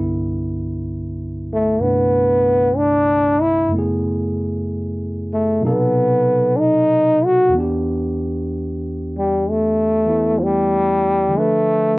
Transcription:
Already playing: tine electric piano C2 G2 D3 B3 E4
1.54 trombone A3
1.80 tine electric piano G2 C3 A3 D4, trombone B3
2.77 trombone D4
3.42 trombone E4
3.68 tine electric piano F#2 C#3
3.72 tine electric piano A3 B3
3.76 tine electric piano E4 G#4
5.34 trombone A3
5.61 tine electric piano B2 C3 F#3 D#4
5.66 trombone B3, tine electric piano A4
6.56 trombone D4 D#4
7.25 trombone F#4
7.49 tine electric piano E2 E3
7.55 tine electric piano B3 D4
7.60 tine electric piano G4
9.18 trombone G3
9.50 trombone A3
10.06 tine electric piano E3 A3 B3 E4
10.39 trombone F3
10.43 trombone G3
11.28 tine electric piano D3 F3
11.34 tine electric piano A3 D4
11.38 trombone A3, tine electric piano B4

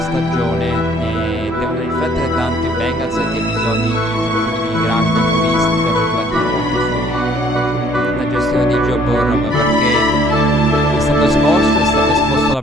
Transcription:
Already playing: double bass section E1, felt piano E2, cello section E2, harp E3 E4 E5, french horn section B3 E4, viola section E4, violin section G5
0.11 viola section G3, harp E4, felt piano E4
0.29 viola section B3, clarinet E4, felt piano G4, harp B4, oboe B4, flute section E6
0.50 viola section G3, felt piano E4, harp E5
0.71 viola section E3, clarinet E4, oboe B4, violin section E5, felt piano E5, harp G5, flute section E6
0.91 viola section G3, felt piano E4, harp B5
1.12 viola section B3, clarinet E4, felt piano B4, oboe B4, harp G5, flute section E6
1.32 viola section G3, felt piano E4, harp E5
1.51 viola section E3, harp B3, clarinet E4, oboe B4, flute section E6
1.56 felt piano B2
1.71 viola section G3, felt piano E4
1.89 viola section B3, clarinet E4, harp B4, violin section B5, flute section E6
1.94 felt piano G4, oboe B4
2.11 viola section G3, felt piano E4, harp E5
2.30 viola section E3, clarinet E4, oboe B4, felt piano E5, harp G5, flute section E6
2.52 viola section G3, felt piano E4, harp B5
2.72 viola section B3, clarinet E4, oboe B4, felt piano B4, flute section E6
2.94 viola section G3, felt piano E4, harp E5
3.12 double bass section A1, harp A2, cello section A2, viola section C#3 E4, french horn section B3 E4, clarinet E4, violin section E6, flute section E6
3.16 felt piano A1, oboe B4
3.34 viola section E3, harp E4, felt piano E4
3.53 viola section A3, clarinet E4, felt piano A4, harp B4, oboe B4, flute section E6
3.74 viola section B3, felt piano E4, harp E5
3.92 viola section A3, clarinet E4, oboe B4, felt piano E5, harp A5, violin section C#6, flute section E6
4.13 viola section E3, felt piano E4, harp B5
4.32 viola section C#3, clarinet E4, oboe B4, felt piano B4, harp A5, flute section E6
4.52 viola section E3, felt piano E4, harp E5
4.72 felt piano E2, harp E3, viola section A3, clarinet E4, oboe B4, violin section C#6, flute section E6
4.92 viola section B3, harp E4, felt piano E4
5.13 viola section A3, clarinet E4, felt piano A4, harp B4, oboe B4, flute section E6
5.34 viola section E3, felt piano E4, harp E5
5.53 viola section C#3, clarinet E4, oboe B4, felt piano E5, harp A5, flute section E6
5.74 viola section E3, felt piano E4, harp B5
5.94 viola section A3, clarinet E4, oboe B4, felt piano B4, harp A5, flute section E6
6.13 viola section B3, felt piano E4, harp E5
6.31 double bass section B1, harp B2, cello section B2, viola section D3 D4, clarinet F#4, oboe B4, violin section B5, flute section D6
6.35 felt piano B1, french horn section F#3 D4
6.53 viola section F#3, harp D4, felt piano D4
6.71 viola section B3, clarinet F#4, felt piano F#4, harp D5, flute section D6
6.76 oboe B4
6.94 viola section D4, felt piano D4, harp F#4
7.13 viola section B3, clarinet F#4, oboe B4, felt piano D5, harp F#5, violin section F#5, flute section D6
7.33 viola section F#3, felt piano D4, harp D6
7.54 viola section D3, clarinet F#4, oboe B4, felt piano D5, harp F#5, flute section D6
7.74 viola section F#3, felt piano D4, harp D5
7.93 felt piano F#2, harp F#3, viola section B3, clarinet F#4, oboe B4, flute section D6
8.14 harp D4, viola section D4, felt piano D4
8.34 viola section B3, clarinet F#4, felt piano F#4, oboe B4, harp D5, flute section D6
8.54 viola section F#3, felt piano D4, harp F#4
8.73 viola section D3, clarinet F#4, oboe B4, felt piano D5, harp F#5, flute section D6
8.94 viola section F#3, felt piano D4, harp D6
9.13 viola section B3, clarinet F#4, oboe B4, felt piano D5, harp F#5, flute section D6
9.33 viola section D4, felt piano D4, harp D5
9.50 cello section D2, felt piano D2, double bass section D2, harp D3, french horn section A3 E4, viola section D4 E4, oboe D5, violin section B5
9.54 clarinet A4, flute section E6
9.73 harp D4, felt piano D4
9.93 felt piano E4, clarinet A4, harp A4, oboe D5, flute section E6
10.12 felt piano D4, harp D5
10.31 clarinet A4, felt piano D5, oboe D5, harp E5, violin section A5, flute section E6
10.53 felt piano D4, harp A5
10.72 felt piano A4, clarinet A4, oboe D5, harp E5, flute section E6
10.93 felt piano D4, harp D5
11.11 felt piano A2, harp A3, clarinet A4, oboe D5, violin section A5, flute section E6
11.34 harp D4, felt piano D4
11.52 felt piano E4, clarinet A4, harp A4, flute section E6
11.56 oboe D5
11.74 felt piano D4, harp D5
11.93 clarinet A4, oboe D5, felt piano D5, harp E5, flute section E6
12.15 felt piano D4, harp A5
12.35 clarinet A4, felt piano A4, oboe D5, harp E5, flute section E6

